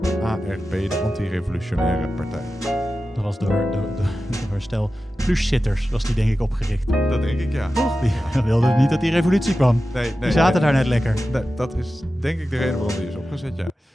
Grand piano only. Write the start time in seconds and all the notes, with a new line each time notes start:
Already playing: E4
0.02 F#3 G#3 C#4 F4 F#4 C#5
0.07 G#4
0.90 F#4 G#4 D#5
1.76 A#3 D#4 F#4 A#4 C#5 F#5
2.64 G#4 C#5 F5
3.40 F#3
3.44 G#3 C4
3.50 E4 B4 C5 E5
6.88 F3 A#3 C4 D#4
6.93 G#4 C5 D#5
7.76 D#5 F5 A#5
8.63 C5 F5 G#5
9.14 C4 F4
10.24 F#3 A3
10.31 B3
10.35 D4 A4 D5 F#5
11.14 A4
11.59 F#4
12.58 G#3 B3 D4 F#4
13.67 F3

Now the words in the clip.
De ARP, de Anti-Revolutionaire Partij. Dat was door, door, door, door een stel pluszitters, was die denk ik opgericht. Dat denk ik, ja. Toch? Die wilden niet dat die revolutie kwam. Nee, nee, die zaten nee. daar net lekker. Nee, dat is denk ik de reden waarom die is opgezet, ja. Er